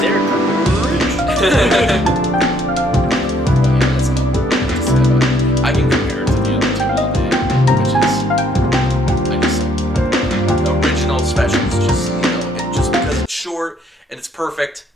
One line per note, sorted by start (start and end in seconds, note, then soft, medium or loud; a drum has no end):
0.00 0.12 G3 loud
0.00 0.13 B3 medium
0.00 0.14 D4 medium
0.00 0.15 E4 loud
0.00 riser medium
0.12 0.28 G3 loud
0.12 0.29 B3 medium
0.12 0.29 D4 medium
0.12 0.30 E4 loud
0.29 0.45 G3 loud
0.29 0.46 B3 medium
0.29 0.47 D4 medium
0.29 0.48 E4 loud
0.47 0.64 G3 loud
0.47 0.64 B3 medium
0.47 0.65 D4 medium
0.47 0.65 E4 loud
0.64 1.52 A#1 loud
0.64 1.51 F3 loud
0.64 1.51 A3 medium
0.64 3.44 C4 medium
0.64 1.52 C4 medium
0.64 1.52 D4 loud
0.64 3.44 A4 medium
0.64 6.23 D5 medium
0.64 kick loud
0.64 closed hi-hat loud
0.64 crash loud
0.64 impact medium
0.75 closed hi-hat soft
0.83 closed hi-hat medium
1.01 snare loud
1.01 closed hi-hat loud
1.18 1.28 F5 medium
1.18 closed hi-hat medium
1.28 1.36 D#5 medium
1.36 1.72 D5 medium
1.36 closed hi-hat loud
1.52 2.03 F3 medium
1.52 2.04 A3 medium
1.52 2.05 C4 medium
1.52 2.05 G4 loud
1.52 kick loud
1.52 closed hi-hat medium
1.71 2.04 F5 loud
1.71 snare loud
1.71 closed hi-hat loud
1.81 kick medium
1.89 2.05 D2 medium
1.89 snare soft
1.89 closed hi-hat medium
2.05 2.93 A#1 loud
2.05 2.91 F3 loud
2.05 2.92 A3 medium
2.05 2.92 C4 medium
2.05 2.93 D4 loud
2.05 2.34 A5 loud
2.05 closed hi-hat loud
2.16 closed hi-hat soft
2.24 closed hi-hat medium
2.34 2.69 G5 loud
2.42 snare loud
2.42 closed hi-hat loud
2.59 closed hi-hat medium
2.68 2.76 F5 medium
2.76 3.13 F5 loud
2.76 closed hi-hat loud
2.93 3.02 A#1 loud
2.93 3.44 F3 medium
2.93 3.44 A3 medium
2.93 3.45 C4 medium
2.93 3.45 G4 loud
2.93 kick loud
2.93 closed hi-hat medium
3.03 3.45 D2 medium
3.12 4.13 D5 medium
3.12 snare loud
3.12 closed hi-hat loud
3.29 closed hi-hat medium
3.45 4.33 C2 loud
3.45 4.31 G3 loud
3.45 4.32 B3 medium
3.45 6.25 B3 medium
3.45 4.33 D4 medium
3.45 6.25 E4 medium
3.45 4.33 E4 loud
3.45 kick loud
3.45 closed hi-hat loud
3.56 closed hi-hat soft
3.64 closed hi-hat medium
3.82 snare loud
3.82 closed hi-hat loud
3.99 closed hi-hat medium
4.17 closed hi-hat loud
4.33 4.84 G3 medium
4.33 4.85 B3 medium
4.33 4.85 D4 medium
4.33 4.86 A4 loud
4.33 kick loud
4.33 closed hi-hat medium
4.52 snare loud
4.52 closed hi-hat loud
4.61 kick medium
4.69 4.85 E2 medium
4.69 snare soft
4.69 closed hi-hat medium
4.86 5.73 C2 loud
4.86 5.72 G3 medium
4.86 5.72 B3 medium
4.86 5.73 D4 medium
4.86 5.74 E4 loud
4.86 closed hi-hat medium
4.96 closed hi-hat soft
5.04 closed hi-hat medium
5.22 snare loud
5.22 closed hi-hat medium
5.39 closed hi-hat medium
5.57 closed hi-hat medium
5.73 5.83 C2 loud
5.73 6.25 G3 medium
5.73 6.25 B3 medium
5.73 6.26 D4 medium
5.73 6.26 A4 loud
5.73 kick loud
5.73 closed hi-hat medium
5.84 6.26 E2 medium
5.92 snare loud
5.92 closed hi-hat medium
6.02 kick medium
6.10 closed hi-hat medium
6.26 7.14 G#1 loud
6.26 7.12 D#3 medium
6.26 7.13 G3 medium
6.26 9.05 G3 medium
6.26 9.05 A#3 medium
6.26 7.13 A#3 medium
6.26 7.14 C4 loud
6.26 9.05 C5 medium
6.26 kick loud
6.26 closed hi-hat medium
6.37 closed hi-hat soft
6.45 closed hi-hat medium
6.62 snare loud
6.62 closed hi-hat medium
6.80 6.90 G5 loud
6.80 closed hi-hat medium
6.89 6.98 F5 medium
6.97 7.34 D#5 medium
6.97 closed hi-hat medium
7.13 7.64 D#3 medium
7.13 7.65 G3 medium
7.13 7.66 A#3 medium
7.13 7.66 F4 loud
7.13 kick loud
7.13 closed hi-hat medium
7.32 7.69 G5 loud
7.32 snare loud
7.32 closed hi-hat medium
7.42 kick medium
7.50 7.66 C2 medium
7.50 snare soft
7.50 closed hi-hat medium
7.66 8.54 G#1 loud
7.66 8.52 D#3 medium
7.66 8.53 G3 medium
7.66 8.54 A#3 medium
7.66 8.54 C4 loud
7.66 7.95 A#5 loud
7.66 closed hi-hat medium
7.77 closed hi-hat soft
7.85 closed hi-hat medium
7.95 8.31 G#5 loud
8.03 snare loud
8.03 closed hi-hat medium
8.20 closed hi-hat medium
8.30 8.37 F5 medium
8.38 8.73 G5 loud
8.38 closed hi-hat medium
8.54 8.64 G#1 loud
8.54 9.05 D#3 medium
8.54 9.06 G3 medium
8.54 9.05 A#3 medium
8.54 9.07 F4 loud
8.54 kick loud
8.54 closed hi-hat medium
8.65 9.07 C2 medium
8.73 9.75 G5 medium
8.73 snare loud
8.73 closed hi-hat medium
8.90 closed hi-hat medium
9.06 9.94 D#2 loud
9.06 11.86 G3 medium
9.06 9.93 A#3 medium
9.06 9.93 D4 medium
9.06 11.86 F4 medium
9.06 9.94 F4 medium
9.06 9.94 G4 loud
9.06 11.86 D5 medium
9.06 kick loud
9.06 closed hi-hat medium
9.17 closed hi-hat soft
9.25 closed hi-hat medium
9.43 snare loud
9.43 closed hi-hat medium
9.61 closed hi-hat medium
9.78 closed hi-hat medium
9.94 10.45 A#3 medium
9.94 10.46 D4 medium
9.94 10.47 F4 medium
9.94 10.47 C5 loud
9.94 kick loud
9.94 closed hi-hat medium
10.13 snare loud
10.13 closed hi-hat medium
10.23 kick medium
10.31 10.47 G2 medium
10.31 snare soft
10.31 closed hi-hat medium
10.47 11.35 D#2 loud
10.47 11.33 A#3 medium
10.47 11.34 D4 medium
10.47 11.34 F4 medium
10.47 11.35 G4 loud
10.47 closed hi-hat medium
10.58 closed hi-hat soft
10.66 closed hi-hat medium
10.84 snare loud
10.84 closed hi-hat loud
11.01 closed hi-hat medium
11.19 closed hi-hat medium
11.28 closed hi-hat soft
11.35 11.45 D#2 loud
11.35 11.69 A#3 medium
11.35 11.69 D4 medium
11.35 11.69 F4 medium
11.35 11.70 G4 medium
11.35 kick loud
11.35 closed hi-hat medium
11.45 11.62 G2 medium
11.54 snare loud
11.54 closed hi-hat medium
11.63 11.70 G2 loud
11.63 kick medium
11.71 11.87 G2 medium
11.71 11.86 A#3 medium
11.71 11.87 D4 medium
11.71 11.87 F4 medium
11.71 11.87 A#4 medium
11.71 closed hi-hat medium
11.81 closed hi-hat soft
11.87 12.75 A#1 loud
11.87 12.73 F3 medium
11.87 12.74 A3 medium
11.87 13.26 A3 medium
11.87 12.75 C4 medium
11.87 13.26 D4 medium
11.87 12.75 D4 loud
11.87 13.26 C5 medium
11.87 12.55 A#5 loud
11.87 kick loud
11.87 closed hi-hat loud
11.87 crash medium
11.98 closed hi-hat soft
12.06 closed hi-hat medium
12.24 snare loud
12.24 closed hi-hat loud
12.41 closed hi-hat medium
12.59 12.95 A#5 medium
12.59 closed hi-hat loud
12.75 13.26 F3 medium
12.75 13.26 A3 medium
12.75 13.26 C4 medium
12.75 13.26 G4 loud
12.75 kick loud
12.75 closed hi-hat medium
12.94 13.26 F5 medium
12.94 snare loud
12.94 closed hi-hat loud
13.03 kick medium
13.11 13.26 D2 loud
13.11 snare soft
13.11 closed hi-hat medium